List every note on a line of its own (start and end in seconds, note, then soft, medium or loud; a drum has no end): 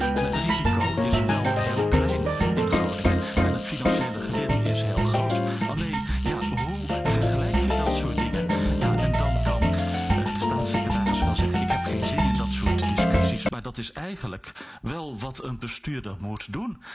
0.00 0.58 C#2 medium
0.00 0.13 B3 medium
0.00 0.14 B4 medium
0.00 0.16 G5 medium
0.00 0.14 B5 medium
0.00 low agogo medium
0.00 short guiro medium
0.00 maracas medium
0.16 0.29 B2 medium
0.16 0.29 B3 loud
0.16 0.29 B4 medium
0.16 0.33 G#5 medium
0.16 high conga soft
0.16 long guiro medium
0.16 maracas medium
0.32 0.58 E3 medium
0.32 0.59 E4 medium
0.32 0.59 E5 medium
0.32 0.48 A#5 loud
0.32 high conga soft
0.32 maracas soft
0.48 0.65 B5 loud
0.48 high conga loud
0.48 low timbale medium
0.48 low agogo loud
0.48 short guiro medium
0.48 claves medium
0.48 maracas soft
0.64 1.09 F#2 medium
0.64 0.78 A#2 medium
0.64 0.78 A#3 medium
0.64 0.78 A#4 loud
0.64 0.80 A5 loud
0.64 short guiro medium
0.64 maracas medium
0.80 0.94 E3 medium
0.80 0.94 E4 medium
0.80 0.94 E5 medium
0.80 0.97 A#5 loud
0.80 high conga soft
0.80 low agogo loud
0.80 long guiro medium
0.80 claves medium
0.80 maracas loud
0.97 1.23 A#2 medium
0.97 1.23 A#3 loud
0.97 1.23 A#4 loud
0.97 1.13 C#5 medium
0.97 high conga soft
0.97 maracas soft
1.12 1.87 G#2 medium
1.12 1.29 E5 medium
1.12 high conga soft
1.12 low timbale medium
1.12 low agogo medium
1.12 short guiro medium
1.12 maracas soft
1.29 1.42 D#3 medium
1.29 1.42 D#4 medium
1.29 1.43 D#5 medium
1.29 1.44 G#5 loud
1.29 high conga medium
1.29 low agogo medium
1.29 short guiro medium
1.29 maracas medium
1.45 1.71 C3 medium
1.45 1.71 C4 medium
1.45 1.71 C5 loud
1.45 1.56 G5 medium
1.45 high conga soft
1.45 low agogo medium
1.45 long guiro medium
1.45 claves medium
1.45 maracas medium
1.57 1.66 D#5 loud
1.57 high conga soft
1.57 maracas soft
1.67 1.77 C5 medium
1.77 1.90 D#3 medium
1.77 1.90 D#4 medium
1.77 1.93 G#4 medium
1.77 1.90 D#5 medium
1.77 high conga medium
1.77 low timbale medium
1.77 low agogo medium
1.77 short guiro medium
1.77 maracas soft
1.92 2.37 D#2 medium
1.92 2.06 C3 medium
1.92 2.06 C4 medium
1.92 2.09 A#4 loud
1.92 2.06 C5 medium
1.92 high conga soft
1.92 low conga medium
1.92 low agogo loud
1.92 short guiro medium
1.92 claves medium
1.92 maracas medium
2.08 2.22 G3 medium
2.08 2.22 G4 medium
2.08 2.25 C5 medium
2.08 2.22 G5 medium
2.08 high conga soft
2.08 low conga medium
2.08 long guiro medium
2.08 maracas loud
2.24 2.51 D#3 medium
2.24 2.51 D#4 medium
2.24 2.41 D5 loud
2.24 2.51 D#5 medium
2.24 high conga soft
2.24 maracas soft
2.40 2.70 F2 loud
2.40 2.57 A#4 medium
2.40 high conga medium
2.40 low timbale medium
2.40 low agogo loud
2.40 short guiro medium
2.40 claves medium
2.40 maracas soft
2.56 2.70 C4 medium
2.56 2.72 A4 medium
2.56 2.70 C5 medium
2.56 2.70 C6 medium
2.56 high conga medium
2.56 low agogo medium
2.56 short guiro medium
2.56 maracas medium
2.72 2.84 F2 loud
2.72 2.83 C4 loud
2.72 2.83 D#4 loud
2.72 2.83 F4 loud
2.72 2.83 C5 medium
2.72 2.83 D#5 medium
2.72 2.83 F5 loud
2.72 high conga medium
2.72 high timbale loud
2.72 long guiro loud
2.72 claves loud
2.72 maracas medium
3.04 3.17 F2 loud
3.04 3.15 C4 loud
3.04 3.15 D#4 loud
3.04 3.15 F4 loud
3.04 3.15 C5 loud
3.04 3.15 D#5 loud
3.04 3.15 F5 loud
3.04 high conga loud
3.04 high timbale loud
3.04 long guiro loud
3.04 claves loud
3.04 maracas medium
3.36 3.49 F2 loud
3.36 3.47 C4 loud
3.36 3.47 D#4 loud
3.36 3.47 F4 loud
3.36 3.48 C5 medium
3.36 3.48 D#5 medium
3.36 3.48 F5 medium
3.36 high conga loud
3.36 high timbale loud
3.36 long guiro loud
3.36 claves loud
3.36 maracas loud
3.85 3.97 F2 medium
3.85 3.95 C4 loud
3.85 3.95 D#4 loud
3.85 3.95 F4 loud
3.85 3.96 C5 loud
3.85 3.96 D#5 medium
3.85 3.96 F5 loud
3.85 high conga loud
3.85 high timbale loud
3.85 long guiro loud
3.85 claves loud
3.85 maracas loud
4.01 low agogo loud
4.01 long guiro medium
4.01 claves medium
4.01 maracas medium
4.17 4.63 G3 medium
4.17 4.63 A3 soft
4.17 4.33 E4 medium
4.17 high conga soft
4.17 maracas soft
4.33 4.49 E4 medium
4.33 4.49 A4 medium
4.33 4.49 C5 medium
4.33 4.49 E5 medium
4.33 high conga medium
4.33 low timbale medium
4.33 low agogo medium
4.33 short guiro medium
4.33 maracas soft
4.49 4.94 A2 medium
4.49 4.65 D4 medium
4.49 4.65 D5 medium
4.49 high conga soft
4.49 low conga loud
4.49 low agogo loud
4.49 short guiro medium
4.49 claves medium
4.49 maracas medium
4.65 5.11 E4 medium
4.65 5.11 A4 medium
4.65 5.11 C5 medium
4.65 5.10 E5 medium
4.65 high conga soft
4.65 low conga medium
4.65 long guiro medium
4.65 maracas medium
4.81 high conga soft
4.81 maracas soft
4.97 5.72 A2 medium
4.97 high conga medium
4.97 low timbale medium
4.97 low agogo loud
4.97 short guiro medium
4.97 claves medium
4.97 maracas soft
5.13 5.29 G4 medium
5.13 5.29 C5 medium
5.13 5.29 E5 medium
5.13 5.29 G5 loud
5.13 low agogo medium
5.13 short guiro medium
5.13 maracas medium
5.29 5.51 G3 medium
5.29 5.51 C#4 medium
5.29 5.51 F4 medium
5.29 5.46 C5 medium
5.29 5.46 C#5 medium
5.29 5.45 F5 medium
5.29 long guiro medium
5.29 maracas medium
5.45 high conga soft
5.45 maracas soft
5.61 high conga loud
5.61 low timbale medium
5.61 low agogo loud
5.61 short guiro medium
5.61 claves medium
5.61 maracas soft
5.77 6.07 C#2 medium
5.77 high conga soft
5.77 short guiro medium
5.77 maracas medium
5.93 high conga soft
5.93 low agogo loud
5.93 long guiro medium
5.93 claves medium
5.93 maracas loud
6.09 6.24 C2 medium
6.09 high conga soft
6.09 maracas soft
6.25 7.00 D2 medium
6.25 high conga soft
6.25 low timbale medium
6.25 low agogo medium
6.25 short guiro medium
6.25 maracas soft
6.41 high conga medium
6.41 low agogo medium
6.41 short guiro medium
6.41 maracas medium
6.57 low agogo loud
6.57 long guiro medium
6.57 claves medium
6.57 maracas medium
6.74 high conga soft
6.74 maracas soft
6.89 7.05 F4 medium
6.89 7.05 C5 medium
6.89 7.06 D5 medium
6.89 7.05 F5 medium
6.89 high conga medium
6.89 low timbale medium
6.89 low agogo medium
6.89 short guiro medium
6.89 maracas soft
7.05 7.50 A1 medium
7.05 7.81 F3 medium
7.05 7.82 C4 medium
7.05 7.22 E4 medium
7.05 7.21 A4 medium
7.05 7.21 C5 medium
7.05 7.69 E5 medium
7.05 high conga soft
7.05 low conga medium
7.05 low agogo loud
7.05 short guiro medium
7.05 claves medium
7.05 maracas medium
7.21 7.67 F4 medium
7.21 7.67 C5 medium
7.21 7.67 D5 medium
7.21 7.67 F5 medium
7.21 high conga soft
7.21 long guiro medium
7.21 maracas loud
7.37 high conga soft
7.37 maracas soft
7.53 8.28 C2 medium
7.53 high conga medium
7.53 low timbale medium
7.53 low agogo loud
7.53 short guiro medium
7.53 claves medium
7.53 maracas soft
7.69 7.86 A4 medium
7.69 7.86 E5 medium
7.69 7.86 F5 medium
7.69 7.86 A5 loud
7.69 low agogo medium
7.69 short guiro medium
7.69 maracas medium
7.86 8.47 D#3 medium
7.86 8.47 A#3 medium
7.86 8.47 D4 medium
7.86 7.96 G4 medium
7.86 7.96 C5 medium
7.86 7.96 D#5 medium
7.86 7.96 G5 loud
7.86 high conga soft
7.86 long guiro medium
7.86 maracas medium
8.02 high conga soft
8.02 maracas soft
8.18 high conga loud
8.18 low timbale medium
8.18 low agogo loud
8.18 short guiro medium
8.18 claves medium
8.18 maracas soft
8.33 8.63 F2 medium
8.33 8.45 B4 medium
8.33 high conga soft
8.33 short guiro medium
8.33 maracas medium
8.46 8.95 D#3 medium
8.46 8.96 G3 medium
8.46 8.48 B4 medium
8.46 high conga loud
8.46 low agogo loud
8.46 claves medium
8.46 maracas loud
8.50 8.96 A3 soft
8.50 8.96 D4 medium
8.50 8.80 C5 medium
8.50 long guiro medium
8.61 8.80 C2 medium
8.61 high conga medium
8.66 maracas soft
8.72 high conga medium
8.81 9.56 A#1 medium
8.81 8.98 F5 medium
8.81 low conga medium
8.81 low timbale medium
8.81 low agogo medium
8.81 short guiro medium
8.81 maracas soft
8.93 low conga loud
8.97 9.14 D#5 medium
8.97 low agogo medium
8.97 short guiro medium
8.97 maracas medium
9.04 low conga loud
9.13 9.25 E5 medium
9.13 high conga soft
9.13 low agogo loud
9.13 long guiro medium
9.13 claves medium
9.13 maracas medium
9.25 9.35 F5 loud
9.30 high conga soft
9.30 maracas soft
9.36 9.46 E5 medium
9.46 9.62 D5 medium
9.46 high conga medium
9.46 low timbale medium
9.46 low agogo medium
9.46 short guiro medium
9.46 maracas soft
9.61 10.06 F2 medium
9.61 10.08 A3 soft
9.61 10.08 C4 medium
9.61 10.08 D4 medium
9.61 9.78 E5 medium
9.61 high conga soft
9.61 low conga medium
9.61 low agogo loud
9.61 short guiro medium
9.61 claves medium
9.61 maracas medium
9.78 9.94 F5 medium
9.78 high conga soft
9.78 long guiro medium
9.78 maracas loud
9.94 10.10 F#5 medium
9.94 high conga soft
9.94 maracas soft
10.09 10.84 G2 medium
10.09 10.26 G5 medium
10.09 high conga medium
10.09 low timbale medium
10.09 low agogo loud
10.09 short guiro medium
10.09 claves medium
10.09 maracas soft
10.26 10.41 A5 medium
10.26 high conga medium
10.26 low agogo medium
10.26 short guiro medium
10.26 maracas medium
10.41 10.87 A3 medium
10.41 10.88 A#3 medium
10.41 10.88 F4 medium
10.41 10.58 A#5 loud
10.41 long guiro medium
10.41 maracas medium
10.58 10.73 D5 medium
10.58 high conga soft
10.58 maracas soft
10.74 10.90 F5 medium
10.74 high conga loud
10.74 low timbale medium
10.74 low agogo medium
10.74 short guiro medium
10.74 claves medium
10.74 maracas soft
10.89 11.20 C2 medium
10.89 11.06 A5 medium
10.89 high conga soft
10.89 short guiro medium
10.89 maracas medium
11.06 11.27 A#3 medium
11.06 11.28 D4 medium
11.06 11.28 E4 medium
11.06 11.22 A#5 loud
11.06 high conga soft
11.06 low agogo loud
11.06 long guiro medium
11.06 claves medium
11.06 maracas medium
11.22 11.37 E2 medium
11.22 11.32 G5 loud
11.22 high conga soft
11.22 maracas soft
11.38 12.12 F2 medium
11.38 high conga soft
11.38 low timbale medium
11.38 low agogo medium
11.38 short guiro medium
11.38 maracas soft
11.54 11.70 F#5 loud
11.54 high conga medium
11.54 low agogo medium
11.54 short guiro medium
11.54 maracas medium
11.70 11.86 G5 loud
11.70 low agogo loud
11.70 long guiro medium
11.70 claves medium
11.70 maracas medium
11.86 12.07 G3 medium
11.86 12.08 A3 medium
11.86 12.08 E4 medium
11.86 12.02 C5 medium
11.86 high conga soft
11.86 maracas soft
12.02 12.18 E5 medium
12.02 high conga medium
12.02 low timbale medium
12.02 low agogo medium
12.02 short guiro medium
12.02 maracas soft
12.18 12.63 C2 medium
12.18 12.48 A5 loud
12.18 high conga soft
12.18 low conga medium
12.18 low agogo loud
12.18 short guiro medium
12.18 claves medium
12.18 maracas medium
12.34 high conga soft
12.34 low conga medium
12.34 long guiro medium
12.34 maracas loud
12.51 high conga soft
12.51 maracas soft
12.65 12.96 F2 medium
12.65 high conga medium
12.65 low timbale medium
12.65 low agogo loud
12.65 short guiro medium
12.65 claves medium
12.65 maracas soft
12.82 12.98 G#5 loud
12.82 high conga medium
12.82 low agogo medium
12.82 short guiro medium
12.82 maracas medium
12.97 13.10 F2 loud
12.97 13.08 C5 loud
12.97 13.08 E5 loud
12.97 13.09 F5 loud
12.97 high conga medium
12.97 high timbale loud
12.97 long guiro medium
12.97 claves loud
12.97 maracas loud
13.13 13.26 F2 loud
13.13 13.24 C5 loud
13.13 13.24 E5 loud
13.13 13.24 F5 medium
13.13 high conga loud
13.13 high timbale medium
13.13 long guiro loud
13.13 claves loud
13.13 maracas loud
13.45 13.49 F2 medium
13.45 13.49 F5 medium